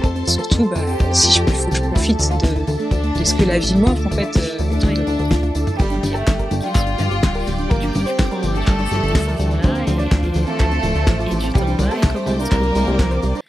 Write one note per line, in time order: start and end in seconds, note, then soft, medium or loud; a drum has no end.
0.00 0.24 F2 medium
0.00 0.09 F3 medium
0.00 5.75 A4 medium
0.00 0.30 A4 loud
0.00 1.91 C5 medium
0.00 5.75 A5 medium
0.00 1.91 C6 medium
0.00 kick loud
0.00 closed hi-hat medium
0.00 tambourine soft
0.15 0.25 C4 medium
0.15 closed hi-hat medium
0.15 tambourine soft
0.27 0.37 F2 loud
0.27 0.37 F3 medium
0.27 closed hi-hat loud
0.27 tambourine medium
0.39 0.45 F4 medium
0.39 0.74 A4 medium
0.39 closed hi-hat medium
0.39 tambourine soft
0.51 0.62 F2 loud
0.51 0.57 F3 medium
0.51 kick loud
0.51 snare loud
0.51 closed hi-hat medium
0.51 tambourine soft
0.63 0.73 A4 loud
0.63 closed hi-hat medium
0.63 tambourine soft
0.75 0.96 F2 loud
0.75 0.85 F3 medium
0.75 closed hi-hat medium
0.75 high tom medium
0.75 tambourine medium
0.87 0.99 C4 medium
0.87 1.86 G4 loud
0.87 closed hi-hat medium
0.87 tambourine soft
0.99 1.20 F2 loud
0.99 1.05 F3 medium
0.99 kick loud
0.99 closed hi-hat medium
0.99 tambourine soft
1.11 1.21 C4 medium
1.11 closed hi-hat medium
1.11 tambourine soft
1.23 1.34 F2 medium
1.23 1.33 F3 medium
1.23 closed hi-hat medium
1.23 tambourine medium
1.35 1.45 F2 loud
1.35 1.41 F4 medium
1.35 closed hi-hat medium
1.35 tambourine soft
1.47 1.68 C2 loud
1.47 1.53 F3 medium
1.47 kick loud
1.47 snare loud
1.47 closed hi-hat medium
1.47 tambourine soft
1.59 1.69 A4 loud
1.59 closed hi-hat medium
1.59 tambourine soft
1.71 1.92 C2 medium
1.71 1.81 F3 medium
1.71 closed hi-hat loud
1.71 high tom medium
1.71 tambourine medium
1.83 1.95 C4 medium
1.83 closed hi-hat medium
1.83 tambourine soft
1.95 2.16 D2 loud
1.95 2.01 E3 medium
1.95 2.22 E4 loud
1.95 5.76 E5 medium
1.95 5.76 D6 loud
1.95 kick loud
1.95 closed hi-hat medium
1.95 tambourine soft
2.07 2.17 A3 medium
2.07 closed hi-hat medium
2.07 tambourine soft
2.19 2.39 D2 loud
2.19 2.29 E3 medium
2.19 closed hi-hat loud
2.19 tambourine medium
2.31 2.37 D4 medium
2.31 2.66 F4 loud
2.31 closed hi-hat medium
2.31 tambourine soft
2.43 2.64 D2 medium
2.43 2.49 E3 medium
2.43 kick loud
2.43 snare loud
2.43 closed hi-hat medium
2.43 tambourine soft
2.55 2.65 E4 loud
2.55 kick medium
2.55 closed hi-hat medium
2.55 tambourine soft
2.67 2.77 D2 loud
2.67 2.77 E3 medium
2.67 closed hi-hat medium
2.67 high tom medium
2.67 tambourine medium
2.79 2.91 A3 medium
2.79 3.78 D4 loud
2.79 closed hi-hat medium
2.79 tambourine soft
2.91 3.11 D2 medium
2.91 2.97 E3 medium
2.91 kick loud
2.91 closed hi-hat medium
2.91 tambourine soft
3.03 3.13 A3 medium
3.03 closed hi-hat medium
3.03 tambourine soft
3.15 3.25 D1 loud
3.15 3.25 E3 medium
3.15 closed hi-hat loud
3.15 tambourine medium
3.27 3.37 D2 medium
3.27 3.33 D4 medium
3.27 closed hi-hat medium
3.27 tambourine soft
3.39 3.59 A1 medium
3.39 3.45 E3 medium
3.39 kick loud
3.39 snare loud
3.39 closed hi-hat medium
3.39 high tom medium
3.39 tambourine soft
3.51 3.61 E4 loud
3.51 closed hi-hat medium
3.51 tambourine soft
3.63 3.83 A1 medium
3.63 3.73 E3 medium
3.63 closed hi-hat loud
3.63 tambourine medium
3.75 3.87 A3 medium
3.75 closed hi-hat medium
3.75 tambourine soft
3.87 4.07 D2 medium
3.87 3.93 E3 medium
3.87 4.14 F4 loud
3.87 kick loud
3.87 closed hi-hat medium
3.87 tambourine soft
3.99 4.09 A3 medium
3.99 closed hi-hat medium
3.99 tambourine soft
4.11 4.21 D2 loud
4.11 4.21 E3 medium
4.11 kick medium
4.11 closed hi-hat loud
4.11 tambourine medium
4.23 4.29 D4 medium
4.23 4.58 E4 loud
4.23 closed hi-hat medium
4.23 tambourine soft
4.35 4.46 D2 loud
4.35 4.41 E3 medium
4.35 kick loud
4.35 snare loud
4.35 closed hi-hat medium
4.35 tambourine soft
4.47 4.57 E4 loud
4.47 closed hi-hat medium
4.59 4.79 D2 loud
4.59 4.69 E3 medium
4.59 closed hi-hat medium
4.59 tambourine medium
4.71 4.83 A3 medium
4.71 5.70 D4 loud
4.71 closed hi-hat medium
4.71 tambourine soft
4.83 5.03 D2 loud
4.83 4.89 E3 medium
4.83 kick loud
4.83 closed hi-hat medium
4.83 tambourine soft
4.95 5.05 A3 medium
4.95 closed hi-hat medium
5.07 5.17 D2 medium
5.07 5.13 E4 medium
5.07 closed hi-hat medium
5.07 tambourine medium
5.19 5.29 D2 loud
5.19 5.25 A3 medium
5.19 closed hi-hat medium
5.19 tambourine soft
5.31 5.51 D2 loud
5.31 5.41 F4 loud
5.31 kick loud
5.31 snare loud
5.31 closed hi-hat medium
5.31 high tom medium
5.31 tambourine soft
5.43 5.55 F4 medium
5.43 closed hi-hat medium
5.43 high tom medium
5.43 tambourine soft
5.55 5.65 D2 medium
5.55 5.66 E4 loud
5.55 closed hi-hat loud
5.55 tambourine medium
5.67 5.79 E4 medium
5.67 closed hi-hat medium
5.67 mid tom medium
5.67 tambourine soft
5.79 6.00 G1 loud
5.79 5.85 G3 medium
5.79 6.05 G3 medium
5.79 6.05 G4 loud
5.79 9.59 G4 medium
5.79 9.59 D5 medium
5.79 9.59 G5 medium
5.79 9.59 D6 medium
5.79 kick loud
5.79 closed hi-hat medium
5.79 tambourine soft
5.79 crash loud
5.91 6.01 D4 medium
5.91 closed hi-hat medium
5.91 tambourine soft
6.03 6.23 G1 loud
6.03 6.13 G3 medium
6.03 closed hi-hat loud
6.03 high tom medium
6.03 tambourine medium
6.15 6.50 A3 medium
6.15 6.21 G4 medium
6.15 6.50 A4 medium
6.15 closed hi-hat medium
6.15 tambourine soft
6.27 6.48 G1 medium
6.27 6.33 G3 medium
6.27 kick loud
6.27 snare loud
6.27 clap loud
6.27 closed hi-hat medium
6.27 tambourine soft
6.39 6.49 A#4 loud
6.39 kick medium
6.39 closed hi-hat medium
6.39 tambourine soft
6.51 6.61 G1 loud
6.51 6.61 G3 medium
6.51 closed hi-hat loud
6.51 high tom medium
6.51 tambourine medium
6.63 6.75 D4 medium
6.63 7.62 F4 loud
6.63 closed hi-hat medium
6.63 tambourine soft
6.74 6.95 G1 medium
6.74 6.81 G3 medium
6.74 kick loud
6.74 clap medium
6.74 closed hi-hat medium
6.74 tambourine soft
6.87 6.97 D4 medium
6.87 closed hi-hat medium
6.87 tambourine soft
6.98 7.09 G2 loud
6.98 7.09 G3 medium
6.98 closed hi-hat medium
6.98 high tom medium
6.98 tambourine medium
7.11 7.21 G1 medium
7.11 7.17 G4 medium
7.11 closed hi-hat medium
7.11 tambourine soft
7.23 7.44 D1 medium
7.23 7.29 G3 medium
7.23 kick loud
7.23 snare loud
7.23 clap loud
7.23 closed hi-hat medium
7.23 tambourine soft
7.35 7.45 A#4 loud
7.35 closed hi-hat medium
7.35 tambourine soft
7.47 7.68 D1 medium
7.47 7.57 G3 medium
7.47 closed hi-hat loud
7.47 tambourine medium
7.58 7.71 D4 medium
7.58 closed hi-hat medium
7.58 tambourine soft
7.70 7.91 G1 medium
7.70 7.77 G3 medium
7.70 7.98 A#3 medium
7.70 7.98 A#4 loud
7.70 kick loud
7.70 closed hi-hat medium
7.70 tambourine soft
7.83 7.93 D4 medium
7.83 closed hi-hat medium
7.83 tambourine soft
7.95 8.05 G1 loud
7.95 8.05 G3 medium
7.95 closed hi-hat medium
7.95 high tom medium
7.95 tambourine medium
8.07 8.42 C4 medium
8.07 8.13 G4 medium
8.07 8.42 C5 loud
8.07 closed hi-hat medium
8.07 tambourine soft
8.19 8.29 G1 loud
8.19 8.25 G3 medium
8.19 kick loud
8.19 snare loud
8.19 clap medium
8.19 closed hi-hat medium
8.19 tambourine soft
8.31 8.41 A#4 loud
8.31 closed hi-hat medium
8.31 tambourine soft
8.43 8.64 G1 loud
8.43 8.53 G3 medium
8.43 closed hi-hat loud
8.43 high tom medium
8.43 tambourine medium
8.55 9.54 A3 medium
8.55 8.67 D4 medium
8.55 9.54 A4 loud
8.55 closed hi-hat medium
8.55 tambourine soft
8.67 8.88 G1 loud
8.67 8.73 G3 medium
8.67 kick loud
8.67 clap medium
8.67 closed hi-hat medium
8.67 tambourine soft
8.79 8.89 D4 medium
8.79 closed hi-hat medium
8.79 tambourine soft
8.91 9.01 G1 medium
8.91 9.01 G3 medium
8.91 snare soft
8.91 closed hi-hat loud
8.91 tambourine medium
9.03 9.13 G1 medium
9.03 9.09 G4 medium
9.03 closed hi-hat medium
9.03 tambourine soft
9.15 9.35 D2 medium
9.15 9.21 G3 medium
9.15 kick loud
9.15 snare loud
9.15 clap loud
9.15 closed hi-hat medium
9.15 tambourine soft
9.27 9.37 A#4 loud
9.27 closed hi-hat medium
9.27 tambourine soft
9.39 9.59 D2 loud
9.39 9.49 G3 medium
9.39 closed hi-hat loud
9.39 tambourine medium
9.51 9.63 D4 medium
9.51 closed hi-hat medium
9.51 tambourine soft
9.62 9.84 D2 loud
9.62 9.69 F3 medium
9.62 9.90 C4 medium
9.62 13.41 C5 medium
9.62 9.90 C5 loud
9.62 11.53 F5 medium
9.62 11.53 A5 medium
9.62 13.41 D6 medium
9.62 kick loud
9.62 closed hi-hat medium
9.62 tambourine soft
9.75 9.85 C4 medium
9.75 closed hi-hat medium
9.75 tambourine soft
9.87 10.07 D2 loud
9.87 9.97 F3 medium
9.87 closed hi-hat loud
9.87 high tom medium
9.87 tambourine medium
9.99 10.34 D4 medium
9.99 10.05 D4 medium
9.99 10.34 D5 medium
9.99 closed hi-hat medium
9.99 tambourine soft
10.12 10.32 D2 medium
10.12 10.17 F3 medium
10.12 kick loud
10.12 snare loud
10.12 clap medium
10.12 closed hi-hat medium
10.12 tambourine soft
10.23 10.33 F4 loud
10.23 kick medium
10.23 closed hi-hat medium
10.23 tambourine soft
10.34 10.45 D2 loud
10.34 10.45 F3 medium
10.34 closed hi-hat medium
10.34 high tom medium
10.34 tambourine medium
10.47 11.46 A3 medium
10.47 10.59 C4 medium
10.47 11.46 A4 loud
10.47 closed hi-hat medium
10.47 tambourine soft
10.59 10.80 D2 loud
10.59 10.65 F3 medium
10.59 kick loud
10.59 clap medium
10.59 closed hi-hat medium
10.59 tambourine soft
10.71 10.81 C4 medium
10.71 closed hi-hat medium
10.71 tambourine soft
10.83 10.93 D1 loud
10.83 10.93 F3 medium
10.83 closed hi-hat medium
10.83 high tom medium
10.83 tambourine medium
10.95 11.05 D2 medium
10.95 11.01 D4 medium
10.95 closed hi-hat medium
10.95 tambourine soft
11.07 11.27 A1 medium
11.07 11.13 F3 medium
11.07 kick loud
11.07 snare loud
11.07 clap medium
11.07 closed hi-hat medium
11.07 tambourine soft
11.19 11.29 F4 loud
11.19 closed hi-hat medium
11.19 tambourine soft
11.31 11.51 A1 medium
11.31 11.41 F3 medium
11.31 closed hi-hat loud
11.31 tambourine medium
11.43 11.55 C4 medium
11.43 closed hi-hat medium
11.43 tambourine soft
11.55 11.75 C2 medium
11.55 11.61 G3 medium
11.55 11.82 G3 medium
11.55 11.82 G4 loud
11.55 13.41 D5 medium
11.55 13.41 G5 medium
11.55 kick loud
11.55 closed hi-hat medium
11.55 tambourine soft
11.67 11.77 D4 medium
11.67 closed hi-hat medium
11.67 tambourine soft
11.79 11.89 C2 loud
11.79 11.89 G3 medium
11.79 closed hi-hat medium
11.79 high tom medium
11.79 tambourine medium
11.91 12.26 A3 medium
11.91 11.97 G4 medium
11.91 12.26 A4 medium
11.91 closed hi-hat medium
11.91 tambourine soft
12.03 12.14 C2 loud
12.03 12.09 G3 medium
12.03 kick loud
12.03 snare loud
12.03 clap medium
12.03 closed hi-hat medium
12.03 tambourine soft
12.15 12.25 C5 loud
12.15 closed hi-hat medium
12.15 tambourine soft
12.26 12.47 C2 loud
12.26 12.37 G3 medium
12.26 closed hi-hat medium
12.26 high tom medium
12.26 tambourine medium
12.39 13.38 A#3 medium
12.39 12.51 D4 medium
12.39 13.38 A#4 loud
12.39 closed hi-hat medium
12.39 tambourine soft
12.51 12.72 C2 loud
12.51 12.57 G3 medium
12.51 kick loud
12.51 clap medium
12.51 closed hi-hat medium
12.51 tambourine soft
12.63 12.73 D4 medium
12.63 closed hi-hat medium
12.63 tambourine soft
12.75 12.85 C2 medium
12.75 12.85 G3 medium
12.75 snare soft
12.75 closed hi-hat loud
12.75 tambourine medium
12.87 12.97 C2 loud
12.87 12.93 G4 medium
12.87 closed hi-hat medium
12.87 tambourine soft
12.99 13.19 C2 medium
12.99 13.05 G3 medium
12.99 kick loud
12.99 snare loud
12.99 clap medium
12.99 closed hi-hat medium
12.99 tambourine soft
13.11 13.21 C5 loud
13.11 closed hi-hat medium
13.11 tambourine soft
13.22 13.33 C2 medium
13.22 13.33 G3 medium
13.22 closed hi-hat medium
13.22 tambourine medium
13.35 13.41 D4 medium
13.35 closed hi-hat medium
13.35 tambourine soft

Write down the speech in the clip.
et surtout, bah, si il faut que je profite de, de ce que la vie m'offre en fait euh, autour de moi. Voilà. Ok, ok, super. Donc du coup, tu prends, tu prends cette décision là et et, euh, et tu t'en vas et comment comment euh,